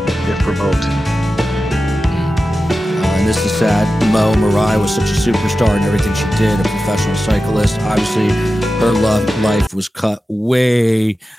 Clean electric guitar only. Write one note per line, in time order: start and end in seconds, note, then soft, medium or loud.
0.00 2.04 F#2 medium
0.00 0.40 C#4 medium
0.07 1.38 A4 medium
0.40 1.05 C#4 medium
0.73 3.36 A3 medium
1.06 1.71 C#4 soft
1.39 2.70 A4 medium
1.72 2.11 C#4 medium
2.04 4.34 E3 medium
2.38 3.02 E4 medium
2.71 4.02 A4 medium
3.03 3.68 E4 medium
3.36 6.00 D4 medium
3.69 4.41 E4 medium
4.02 4.71 A4 medium
4.35 4.68 G3 medium
4.68 7.34 G3 medium
5.01 5.66 F#4 medium
5.34 6.65 B4 medium
5.68 6.32 F#4 medium
6.00 7.38 D4 medium
6.33 6.97 F#4 medium
6.65 7.97 B4 medium
6.99 7.37 F#4 medium
7.31 9.67 A2 medium
7.65 8.30 E4 medium
7.98 9.27 B4 medium
8.30 8.96 E4 medium
8.63 9.67 C#4 medium
8.96 9.61 E4 medium
9.28 9.67 B4 medium
9.61 9.67 E4 medium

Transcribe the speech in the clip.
if provoked. Mm. Uh, and this is sad. Mo Moriah was such a superstar in everything she did, a professional cyclist. Obviously, her lo- life was cut way,